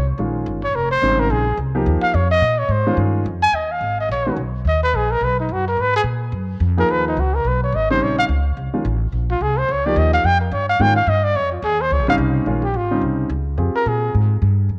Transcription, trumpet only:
0.64 0.77 C#5 loud
0.76 0.91 A#4 medium
0.91 1.22 C5 loud
1.20 1.33 A#4 medium
1.31 1.59 G#4 medium
2.03 2.17 F5 loud
2.15 2.31 C#5 medium
2.31 2.60 D#5 loud
2.59 2.73 C#5 loud
2.72 2.99 C5 medium
3.43 3.57 G#5 loud
3.55 3.73 D#5 loud
3.71 3.99 F5 loud
4.01 4.10 D#5 medium
4.12 4.37 C#5 medium
4.68 4.83 D#5 medium
4.84 4.98 B4 loud
4.96 5.13 G#4 medium
5.12 5.26 A#4 loud
5.24 5.40 B4 medium
5.40 5.54 D#4 medium
5.53 5.68 F#4 medium
5.68 5.82 A#4 medium
5.81 5.96 B4 loud
5.96 6.02 G#4 loud
6.79 6.93 A#4 loud
6.91 7.07 B4 loud
7.08 7.22 D#4 medium
7.20 7.37 F#4 medium
7.36 7.49 A#4 medium
7.48 7.63 B4 medium
7.64 7.77 C#5 medium
7.76 7.90 D#5 loud
7.91 8.05 C5 medium
8.03 8.18 C#5 medium
8.19 8.25 F5 loud
9.31 9.44 F4 medium
9.42 9.60 G#4 medium
9.59 9.73 C5 medium
9.72 9.87 C#5 medium
9.86 10.00 D5 medium
9.98 10.13 D#5 medium
10.14 10.27 F5 loud
10.26 10.41 G5 loud
10.41 10.54 A#4 medium
10.53 10.69 C#5 loud
10.70 10.83 F5 loud
10.82 10.96 G5 loud
10.96 11.11 F5 loud
11.09 11.26 D#5 loud
11.24 11.38 D5 loud
11.36 11.52 C#5 loud
11.52 11.65 F4 medium
11.64 11.83 G#4 medium
11.81 11.94 C5 loud
11.93 12.09 C#5 medium
12.10 12.16 F5 loud
12.64 12.78 G4 medium
12.77 13.04 F4 medium
13.76 13.90 A#4 loud
13.88 14.15 G#4 medium

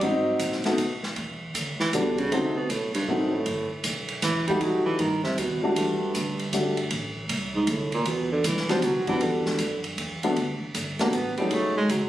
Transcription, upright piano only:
0.02 0.60 C4 medium
0.02 0.60 D#4 medium
0.02 0.60 F#4 medium
0.65 0.77 A3 medium
0.65 0.77 B3 medium
0.65 0.77 D#4 medium
0.65 0.77 F#4 medium
1.94 2.16 G3 medium
1.94 2.16 B3 soft
1.94 2.16 D4 soft
1.94 2.16 F#4 medium
2.32 2.54 A3 medium
2.32 2.54 C4 soft
2.32 2.54 D#4 soft
2.32 2.54 F#4 medium
3.08 3.31 A3 medium
3.08 3.31 C4 soft
3.08 3.31 D#4 soft
3.08 3.31 F#4 medium
4.49 4.98 G3 medium
4.49 4.98 A3 medium
4.49 4.98 D#4 medium
4.49 4.98 F#4 medium
5.63 6.12 G3 medium
5.63 6.12 A3 medium
5.63 6.12 D4 medium
5.63 6.13 F#4 medium
6.53 6.76 G3 medium
6.53 6.76 A3 soft
6.53 6.76 D4 medium
6.53 6.76 F#4 medium
8.69 8.82 G3 medium
8.69 8.82 B3 medium
8.69 8.82 D4 medium
8.69 8.82 F#4 medium
9.08 9.57 G3 medium
9.08 9.57 B3 medium
9.08 9.57 D4 medium
9.08 9.57 F#4 medium
10.24 10.36 G2 medium
10.24 10.36 A3 medium
10.24 10.35 B3 medium
10.24 10.35 D4 medium
10.24 10.36 F#4 medium
11.00 11.12 G3 medium
11.00 11.12 A3 medium
11.00 11.12 B3 medium
11.00 11.12 D4 medium
11.00 11.12 F#4 medium
11.39 11.88 F#3 medium
11.39 11.88 A3 medium
11.39 11.88 C#4 medium
11.39 11.88 D#4 soft
11.39 11.88 G#4 medium

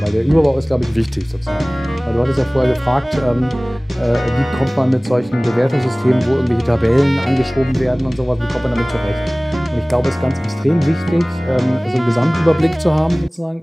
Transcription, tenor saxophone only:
1.47 1.65 D#4 medium
1.64 1.87 C#4 medium
1.87 2.02 A#3 medium
2.00 2.24 B3 medium
2.25 2.39 C#4 medium
2.38 2.63 D4 medium
2.64 2.80 D#4 loud
2.79 3.05 C#4 medium
3.04 3.18 D#4 loud
3.17 3.41 C#4 medium
3.41 3.56 B3 medium
3.54 3.78 A#3 medium
3.79 3.95 D#3 soft
3.94 4.17 F#3 medium
4.18 5.03 B3 loud
5.73 5.87 F#4 medium
5.86 6.09 F4 medium
6.11 6.26 D#4 medium
6.24 6.48 D4 medium
6.49 6.63 B3 medium
6.62 6.76 A#3 medium
6.74 6.91 C#4 medium
6.89 7.04 F4 medium
7.03 7.25 A#4 loud
7.26 7.72 F#4 loud
8.40 8.75 D4 medium
8.77 8.92 F4 loud
8.90 9.56 D#4 loud
9.54 9.70 F4 loud
9.68 10.05 D#4 medium
11.47 11.86 D#4 medium
11.84 12.01 F#4 loud
11.99 12.60 F4 loud
12.61 12.77 F#4 loud
12.76 13.13 D#4 medium

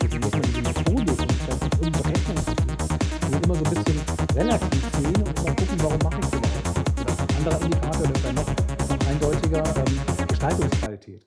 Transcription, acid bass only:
0.01 0.06 E3 medium
0.11 0.17 D#3 medium
0.33 0.38 D#3 medium
0.44 0.47 D#3 loud
0.54 0.60 D#4 medium
0.65 0.70 E3 medium
0.76 0.81 D#3 medium
0.97 1.02 D#3 medium
1.08 1.11 D#3 medium
1.19 1.24 D#4 medium
1.29 1.35 E3 medium
1.40 1.45 D#3 medium
1.62 1.67 D#3 medium
1.72 1.75 D#3 loud
1.83 1.88 D#4 medium
1.94 1.99 E3 medium
2.04 2.10 D#3 medium
2.26 2.31 D#3 medium
2.37 2.40 D#3 loud
2.47 2.52 D#4 medium
2.58 2.63 E3 medium
2.69 2.74 D#3 medium
2.90 2.95 D#3 medium
3.01 3.04 D#3 loud
3.11 3.17 D#4 medium
3.22 3.27 E3 medium
3.33 3.38 D#3 medium
3.54 3.60 D#3 medium
3.65 3.68 D#3 loud
3.76 3.81 D#4 medium
3.86 3.92 E3 medium
3.97 4.02 D#3 medium
4.19 4.24 D#3 medium
4.29 4.32 D#3 loud
4.40 4.52 D#4 medium
4.51 4.56 D#3 loud
4.61 4.67 F#3 medium
4.83 4.88 A#3 medium
4.94 4.99 D#3 medium
5.04 5.10 D#3 medium
5.15 5.20 D#3 medium
5.26 5.31 C#3 medium
5.47 5.52 C#3 medium
5.58 5.61 C#3 loud
5.69 5.74 C#4 medium
5.79 5.85 D#3 medium
5.90 5.95 C#3 medium
6.12 6.17 C#3 medium
6.22 6.25 C#3 loud
6.33 6.38 C#4 medium
6.44 6.49 D#3 medium
6.54 6.60 C#3 medium
6.76 6.81 C#3 medium
6.86 6.90 C#3 loud
6.97 7.02 C#4 medium
7.08 7.13 D#3 medium
7.19 7.24 C#3 medium
7.40 7.45 C#3 medium
7.51 7.54 C#3 loud
7.62 7.67 C#4 medium
7.72 7.77 D#3 medium
7.83 7.88 C#3 medium
8.04 8.10 C#3 medium
8.15 8.18 C#3 loud
8.26 8.31 C#4 medium
8.37 8.42 D#3 medium
8.47 8.52 C#3 medium
8.69 8.74 C#3 medium
8.79 8.83 C#3 loud
8.90 8.95 C#4 medium
9.01 9.06 D#3 medium
9.12 9.17 C#3 medium
9.33 9.38 C#3 medium
9.44 9.47 C#3 loud
9.54 9.60 C#4 medium
9.65 9.70 D#3 medium
9.76 9.81 C#3 medium
9.97 10.02 C#3 medium
10.08 10.11 C#3 loud
10.19 10.24 C#4 medium
10.29 10.35 D#3 medium
10.40 10.45 C#3 medium
10.62 10.67 C#3 medium
10.72 10.75 C#3 loud
10.83 10.86 C#4 medium

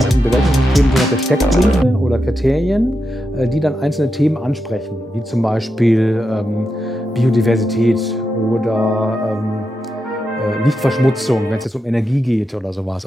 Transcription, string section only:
0.00 1.80 C3 medium
0.00 1.80 C4 medium
0.00 1.80 D4 medium
0.00 1.80 G4 medium
0.00 1.80 G5 medium
1.84 5.25 G2 medium
1.84 5.25 G3 medium
1.84 5.25 D4 medium
1.84 5.25 A#4 medium
1.84 5.25 D5 medium
5.29 8.71 A2 medium
5.29 11.64 A3 medium
5.29 11.64 C4 medium
5.29 8.71 F4 medium
5.29 8.71 C5 medium
8.74 11.64 A2 medium
8.74 11.64 D#4 medium
8.74 11.64 D#5 medium

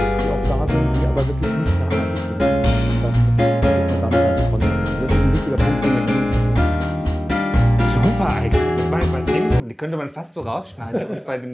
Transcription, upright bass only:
0.00 0.39 G1 medium
0.43 0.66 A1 medium
0.68 1.14 C2 medium
1.17 1.40 C2 medium
1.66 2.36 F2 medium
2.40 2.63 C2 medium
2.64 3.10 A#1 medium
3.14 3.36 A#1 medium
3.62 4.32 F2 medium
4.36 4.59 A#1 medium
4.60 5.06 F1 loud
5.10 5.32 F1 medium
5.58 6.28 A#1 medium
6.32 6.55 A#1 medium
6.56 7.02 D#2 loud
7.06 7.28 D#2 medium
7.54 8.24 A#1 medium
8.28 8.51 D#2 medium
8.52 8.98 E2 loud
9.02 9.24 E2 medium
9.51 9.60 B1 medium

